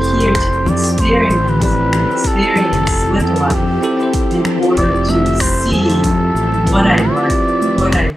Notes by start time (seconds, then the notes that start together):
Already playing: F1 F3 C4 E4 G4 A4 C5 E5
0.04 shaker
0.20 open hi-hat, shaker
0.35 finger snap, kick, open hi-hat, shaker
0.53 shaker
0.66 F2 D5, low conga, shaker
0.84 open hi-hat, shaker
0.93 D5
0.98 C5, kick, open hi-hat, shaker
1.30 A1, shaker
1.48 B4, shaker
1.60 C4 E4 G4 D5, kick, open hi-hat, low conga, shaker
1.64 B4
1.93 finger snap, shaker
2.11 shaker
2.22 C4 E4 G4, kick, open hi-hat, shaker
2.27 A4
2.43 shaker
2.56 low conga, shaker
2.73 F1, open hi-hat, shaker
2.87 finger snap, kick, open hi-hat, shaker
3.05 shaker
3.19 F2 A4, shaker
3.36 open hi-hat, shaker
3.50 G4, kick, open hi-hat, low conga, shaker
3.81 C4 E4 G4 A4, shaker
3.97 C4 E4 G4, shaker
4.03 C5
4.13 kick, open hi-hat, shaker
4.31 open hi-hat
4.45 finger snap, low conga, shaker
4.63 open hi-hat, shaker
4.75 F1 C4 E4 F4 D5, kick, open hi-hat, shaker
4.81 G4
4.95 shaker
5.08 E5, high conga, low conga, shaker
5.26 open hi-hat, shaker
5.40 C5, finger snap, kick, open hi-hat, shaker
5.59 shaker
5.71 F2 A4, low conga, shaker
5.89 open hi-hat, high conga, shaker
6.04 kick, open hi-hat, low conga, shaker
6.35 A1, shaker
6.52 low conga, shaker
6.66 C4 E4 F4 B4, kick, open hi-hat, shaker
6.84 high conga
6.98 D5, finger snap, low conga, shaker
7.17 shaker
7.27 C4 E4 F4 B4, kick, open hi-hat, shaker
7.33 G4
7.48 shaker
7.62 high conga, shaker
7.78 F1, open hi-hat, shaker
7.92 finger snap, kick, open hi-hat, low conga, shaker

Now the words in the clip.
here to experiment and experience with life in order to see what I like, what I